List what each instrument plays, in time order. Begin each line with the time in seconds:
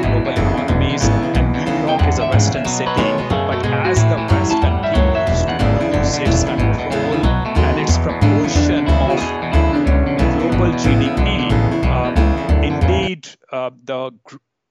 0.03 upright bass G#1, steel-string acoustic guitar E2, clean electric guitar E2 B2 E4
0.25 clean electric guitar E2 B2, muted upright bass stroke
0.36 upright bass F#1, clean electric guitar E2 C#3, steel-string acoustic guitar D3 G#3 B3 E4
0.57 clean electric guitar E2 C#3, steel-string acoustic guitar B3 E4, muted upright bass stroke
0.68 upright bass E1, clean electric guitar E2 D3, steel-string acoustic guitar B2
0.89 clean electric guitar E2 D3, muted upright bass stroke
1.00 upright bass G#1, clean electric guitar E2 C#3, steel-string acoustic guitar D3 G#3 B3 E4
1.22 clean electric guitar E2 C#3, steel-string acoustic guitar B3 E4
1.33 upright bass B1, clean electric guitar E2 B2, steel-string acoustic guitar E2
1.54 clean electric guitar E2 B2, muted upright bass stroke
1.66 upright bass D2, clean electric guitar E2 C#3, steel-string acoustic guitar D3 G#3 B3 E4
1.87 clean electric guitar E2 C#3 G5, steel-string acoustic guitar B3 E4
1.98 clean electric guitar E2 D3 F#5, upright bass E2, steel-string acoustic guitar G#2
2.19 clean electric guitar E2 D3 E5, muted upright bass stroke
2.32 clean electric guitar E2 C#3 F#5, upright bass G#2, steel-string acoustic guitar A2
2.54 clean electric guitar E2 C#3 E5, muted upright bass stroke
2.64 steel-string acoustic guitar B2, upright bass B2, clean electric guitar B2 F#3 C#5
2.86 clean electric guitar B2 F#3 B4, muted upright bass stroke
2.97 clean electric guitar B2 G#3 C#5, steel-string acoustic guitar D#3 A3 B3 F#4, upright bass D#3
3.18 clean electric guitar B2 G#3 B4, steel-string acoustic guitar B3 F#4, muted upright bass stroke
3.30 steel-string acoustic guitar F#2, clean electric guitar B2 A3 G#4, upright bass C#3
3.51 clean electric guitar B2 A3 F#4, muted upright bass stroke
3.63 steel-string acoustic guitar G#2, upright bass B2, clean electric guitar B2 G#3 G#4
3.84 clean electric guitar B2 G#3 F#4, muted upright bass stroke
3.96 upright bass A2, clean electric guitar A2 E3 E4, steel-string acoustic guitar A2
4.17 clean electric guitar A2 E3, muted upright bass stroke
4.28 upright bass F#2, clean electric guitar A2 F#3, steel-string acoustic guitar E3 G3 C#4 E4
4.50 clean electric guitar A2 F#3 A5, steel-string acoustic guitar C#4 E4, muted upright bass stroke
4.61 upright bass E2, steel-string acoustic guitar G2, clean electric guitar A2 G3 F#5
4.83 clean electric guitar A2 G3 E5, muted upright bass stroke
4.93 upright bass C#2, steel-string acoustic guitar F#2, clean electric guitar A2 F#3 C#5
5.15 clean electric guitar A2 F#3 E5, muted upright bass stroke
5.26 upright bass E1, clean electric guitar E2 B2, steel-string acoustic guitar E2
5.47 clean electric guitar E2 B2 F#5, muted upright bass stroke
5.59 upright bass G#1, clean electric guitar E2 C#3 D5, steel-string acoustic guitar D3 G#3 B3 E4
5.80 clean electric guitar E2 C#3, steel-string acoustic guitar B3 E4, muted upright bass stroke
5.92 upright bass F#1, clean electric guitar E2 D3, steel-string acoustic guitar B2
6.13 clean electric guitar E2 D3, muted upright bass stroke
6.25 upright bass E1, clean electric guitar E2 C#3, steel-string acoustic guitar D3 G#3 B3 E4
6.46 clean electric guitar E2 C#3, steel-string acoustic guitar B3 E4, muted upright bass stroke
6.57 upright bass G#1, clean electric guitar E2 B2, steel-string acoustic guitar E2
6.79 clean electric guitar E2 B2, muted upright bass stroke
6.90 upright bass A1, clean electric guitar E2 C#3, steel-string acoustic guitar D3 G#3 B3 E4
7.11 clean electric guitar E2 C#3, steel-string acoustic guitar B3 E4, muted upright bass stroke
7.23 upright bass B1, steel-string acoustic guitar B2, clean electric guitar B2 F#3
7.44 clean electric guitar B2 A3, muted upright bass stroke
7.55 upright bass D#2, clean electric guitar B2 G#3, steel-string acoustic guitar D#3 A3 B3 F#4
7.77 clean electric guitar B2 G#3, muted upright bass stroke
7.88 upright bass E2, clean electric guitar E2 B2, steel-string acoustic guitar E2
8.10 clean electric guitar E2 B2, muted upright bass stroke
8.21 clean electric guitar E2 C#3 D4, upright bass G#2, steel-string acoustic guitar D3 G#3 B3 E4
8.43 clean electric guitar E2 C#3 B3, steel-string acoustic guitar B3 E4, muted upright bass stroke
8.54 upright bass E2, clean electric guitar E2 D3 D4, steel-string acoustic guitar B2
8.76 clean electric guitar E2 D3, muted upright bass stroke
8.86 upright bass D2, clean electric guitar E2 C#3 E4, steel-string acoustic guitar D3 G#3 B3 E4
9.06 clean electric guitar E2 C#3 F#4, steel-string acoustic guitar E4
9.12 steel-string acoustic guitar B3
9.17 steel-string acoustic guitar E2, upright bass E2, clean electric guitar E2 B2 G#4
9.41 clean electric guitar E2 B2, muted upright bass stroke
9.52 upright bass D2, clean electric guitar E2 C#3 E4, steel-string acoustic guitar D3 G#3 B3 E4
9.73 clean electric guitar E2 C#3 D4, steel-string acoustic guitar B3 E4, muted upright bass stroke
9.84 upright bass C#2, clean electric guitar E2 D3 C#4, steel-string acoustic guitar B2
10.06 clean electric guitar E2 D3, muted upright bass stroke
10.17 upright bass B1, clean electric guitar E2 C#3 B3, steel-string acoustic guitar D3 G#3 B3 E4
10.39 clean electric guitar E2 C#3, steel-string acoustic guitar B3 E4, muted upright bass stroke
10.50 upright bass G#1, clean electric guitar E2 B2 B3, steel-string acoustic guitar E2
10.72 clean electric guitar E2 B2, muted upright bass stroke
10.84 upright bass A1, clean electric guitar E2 C#3, steel-string acoustic guitar D3 G#3 B3 E4
11.05 clean electric guitar E2 C#3, steel-string acoustic guitar B3 E4
11.17 upright bass B1, clean electric guitar E2 D3, steel-string acoustic guitar B2
11.38 clean electric guitar E2 D3, muted upright bass stroke
11.49 upright bass A1, clean electric guitar E2 C#3, steel-string acoustic guitar D3 G#3 B3 E4
11.71 clean electric guitar E2 C#3, steel-string acoustic guitar B3 E4, muted upright bass stroke
11.82 upright bass B1, clean electric guitar E2 B2, steel-string acoustic guitar E2
12.04 clean electric guitar E2 B2, muted upright bass stroke
12.15 upright bass C#2, clean electric guitar E2 C#3, steel-string acoustic guitar D3 G#3 B3 E4
12.37 clean electric guitar E2 C#3, steel-string acoustic guitar B3 E4
12.48 upright bass D2, clean electric guitar E2 D3, steel-string acoustic guitar F#2
12.69 clean electric guitar E2 D3, muted upright bass stroke
12.81 upright bass E2, clean electric guitar E2 C#3, steel-string acoustic guitar G#2
13.02 clean electric guitar E2 C#3, muted upright bass stroke